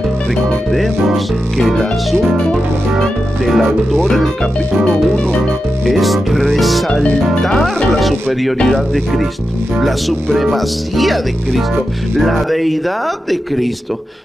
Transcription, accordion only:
\new Staff \with { instrumentName = "Accordion" } { \time 4/4 \key bes \major \tempo 4 = 193 r4 <ees' g' c''>8 r4. <ees' g' c''>8 r8 | r4 <d' f' bes'>8 r4. <d' f' bes'>8 r8 | r4 <d' g' bes'>8 r4. <d' g' bes'>8 r8 | r4 <ees' g' c''>8 r4. <ees' g' c''>8 r8 |
r4 <ees' g' c''>8 r4. <ees' g' c''>8 r8 | r4 <d' f' bes'>8 r4. <d' f' bes'>8 r8 | <d' g' bes'>8 r8 <d' g' bes'>8 <d' g' bes'>8 r4. <d' g' bes'>8 | r4 <d' f' bes'>8 r4. <d' f' bes'>8 r8 |
r4 <ees' g' bes'>8 r4. <ees' g' bes'>8 r8 | r4 <d' f' bes'>8 r4. <d' f' bes'>8 r8 | }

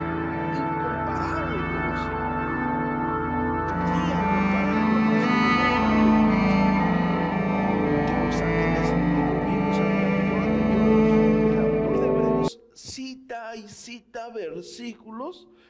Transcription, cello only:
\new Staff \with { instrumentName = "Cello" } { \clef bass \time 4/4 \key c \major \tempo 4 = 58 r2. r8 f8 | g8 a8 b8 a8 g8 f8 g8 d8 | e8 f8 g4 a4. r8 | }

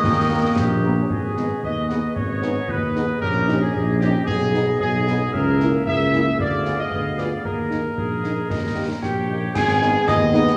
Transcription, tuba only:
\new Staff \with { instrumentName = "Tuba" } { \clef bass \time 2/4 \key gis \minor \tempo 4 = 114 dis,4 ais,,4 | gis,,4 dis,4 | gis,,4 dis,4 | ais,,4 ais,,4 |
b,,4 b,,4 | cis,4 cis,4 | d,4 d,4 | dis,4 ais,,4 |
dis,4 ais,,4 | gis,,4 dis,4 | }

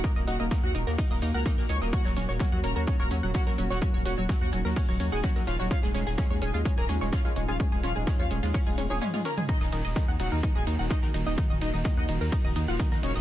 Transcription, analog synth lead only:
\new Staff \with { instrumentName = "Analog synth lead" } { \clef bass \time 4/4 \key ees \minor \tempo 4 = 127 bes16 bes16 ges'16 bes16 bes16 ges'16 bes16 bes16 r16 bes16 bes16 bes'16 bes16 bes16 des''16 bes16 | ges'16 ges16 ges16 r16 ges16 ges16 bes'16 ges16 ges16 bes'16 ges16 ges16 ges'16 ges16 ges16 ges'16 | ges16 ges16 ges'16 ges16 ges16 ges'16 ges16 ges16 r16 ges16 ges16 aes'16 ges16 ges16 f'16 ges16 | f'16 aes16 aes16 r16 aes16 aes16 aes'16 aes16 aes16 bes'16 aes16 aes16 f'16 aes16 aes16 f'16 |
aes16 aes16 f'16 aes16 aes16 f'16 aes16 aes16 r16 aes16 aes16 aes'16 aes16 aes16 bes'16 aes16 | ees'16 ees16 ees16 r16 ees16 ees16 ges'16 ees16 r16 aes'16 ees16 ees16 ees'16 ees16 ees16 ees'16 | ees16 ees16 ees'16 ees16 ees16 ees'16 ees16 ees16 r16 ees16 ees16 f'16 ees16 ees16 des'16 ees16 | }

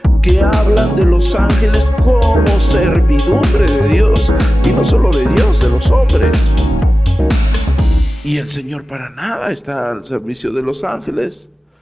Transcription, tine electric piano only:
\new Staff \with { instrumentName = "Tine electric piano" } { \time 4/4 \key cis \dorian \tempo 4 = 124 <e gis b cis' dis'>16 r8 <e gis b cis' dis'>4~ <e gis b cis' dis'>16 <e gis b cis' e'>16 r8 <e gis b cis' dis'>16 r4 | <dis fis ais cis' dis'>16 r8 <dis fis ais cis' dis'>4~ <dis fis ais cis' dis'>16 <dis fis ais cis' fis'>16 r8 <dis fis ais cis' dis'>16 r4 | <e gis b cis' dis'>16 r8 <e gis b cis' dis'>4~ <e gis b cis' dis'>16 <e gis b cis' e'>16 r8 <e gis b cis' dis'>16 r4 | <dis fis ais cis' dis'>16 r8 <dis fis ais cis' dis'>4~ <dis fis ais cis' dis'>16 <dis fis ais cis' fis'>16 r8 <dis fis ais cis' dis'>16 r4 |
<e gis b cis' dis'>8 r2. r8 | }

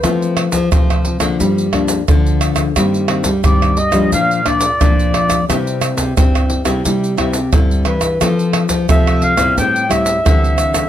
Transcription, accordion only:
\new Staff \with { instrumentName = "Accordion" } { \time 4/4 \key f \major \tempo 4 = 88 r1 | r4 d''8 ees''8 f''8 d''4. | r1 | r4 e''8 f''8 g''8 e''4. | }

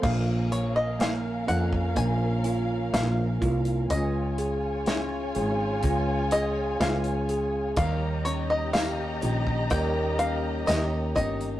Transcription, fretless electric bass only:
\new Staff \with { instrumentName = "Fretless electric bass" } { \clef bass \time 4/4 \key bes \minor \tempo 4 = 62 bes,,4. f,8 bes,,4 bes,,8 c,8 | des,4. aes,,8 des,4 des,4 | ees,4. bes,,8 ees,4 ees,8 g,,8 | }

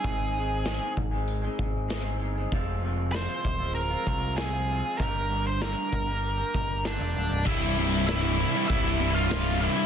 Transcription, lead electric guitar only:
\new Staff \with { instrumentName = "Lead electric guitar" } { \time 4/4 \key c \mixolydian \tempo 4 = 97 aes'4. r2 r8 | r4 c''4 bes'4 aes'4 | bes'8. c''16 bes'2 <d' d''>4 | <e' e''>4 <e' e''>4 <e' e''>8. <f' f''>8. <e' e''>8 | }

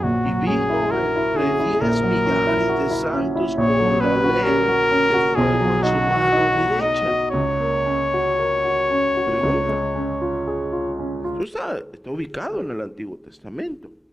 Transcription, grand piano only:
\new Staff \with { instrumentName = "Grand piano" } { \time 4/4 \key fis \mixolydian \tempo 4 = 65 ais,,16 fis16 cis'16 e'16 fis'16 e'16 cis'16 e'16 ais,,16 fis16 cis'16 e'16 fis'16 e'16 cis'16 e'16 | \key fis \major ais,,16 fis16 cis'16 fis'16 cis'16 fis'16 cis'16 fis'16 b,,16 fis16 dis'16 fis'16 dis'16 fis'16 dis'16 fis'16 | cis,16 ais16 cis'16 fis'16 ais'16 fis'16 cis'16 fis'16 cis,16 gis16 cis'16 eis'16 gis'16 eis'16 cis'16 eis'16 | }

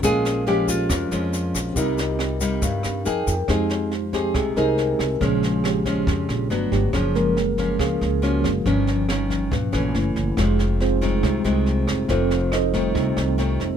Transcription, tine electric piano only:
<<
  \new Staff \with { instrumentName = "Tine electric piano" } { \time 4/4 \key f \minor \tempo 4 = 139 <des' aes' bes' f''>1 | <c' g' bes' ees''>2. <ees' aes' bes' g''>4 | r4. g'8 aes'8 bes'4. | aes'4 g'4 r4. g'8 |
aes'8 bes'4. aes'4 ges'4 | r1 | <f' aes'>4 <c' f' aes' c''>8 r2 r8 | <c' f' a' c''>4 <ees' a' c'' ees''>8 r2 r8 | }
  \new Staff \with { instrumentName = "Tine electric piano" } { \clef bass \time 4/4 \key f \minor r1 | r1 | <aes ees' g'>1 | <des aes>8 r2 r8 <fis a b>8 r8 |
r8 <f aes bes>8 r2 <f aes bes>8 r8 | <f g des'>4. r4. <a fes'>4 | <aes ees'>4. <g aes ees'>8 r2 | r4. <g a ees'>2~ <g a ees'>8 | }
>>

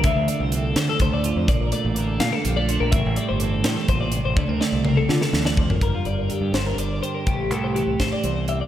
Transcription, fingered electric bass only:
\new Staff \with { instrumentName = "Fingered electric bass" } { \clef bass \time 6/8 \key d \minor \tempo 4. = 83 d,16 d,16 r16 c,8. d16 r16 d,8. f,16 | bes,,16 bes,,16 r16 a,,8. bes,16 r16 bes,,8. bes,,16 | a,,16 a,,16 r16 g,,8. a,16 r16 a,,8. a,,16 | d,16 d,16 r16 c,8. d16 r16 d,8. gis,,16 |
g,,16 r16 g,,8 r16 g,16 g,,8 g,,8 r8 | a,,8 c,8. c,16 a,,16 r16 c,4 | }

